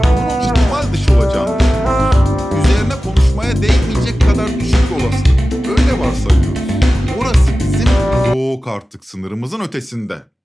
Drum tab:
HH |xxxx-xxxxxxx-xox|xxxx-xxxxxxx-xxx|xxxx-xxxxxxx-xox|xxxx-xxxxxxx-xox|
CP |----x-------x---|----x-------x---|----x-------x---|----x-------x---|
SD |----o-------o---|----o-------o---|----o-------o---|----o-------o---|
BD |o---o---o---o---|o---o---o---o---|o---o---o---o---|o---o---o---o---|